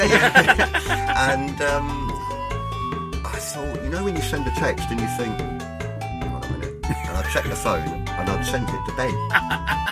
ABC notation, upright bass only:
X:1
M:4/4
L:1/16
Q:1/4=146
K:D
V:1 name="Upright bass" clef=bass
D,,3 D,,2 D,,3 G,,,3 D,,3 F,,,2 | E,,,3 E,,,2 G,,,3 A,,,3 E,,3 C,,2 | D,,3 D,,2 D,,3 G,,,3 D,,3 B,,,2 | E,,,3 E,,,2 E,,3 A,,,3 E,, B,,,2 C,,2 |
D,,2 D,,3 D,,3 G,,,2 z D,, z G,,,3 | E,,,2 E,,,3 G,,,3 A,,,2 z E,, z C,,3 |]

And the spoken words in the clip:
yeah. and um, I thought, you know, when you send a text and you think, hang on a minute, and I checked the phone and I'd sent it to Ben.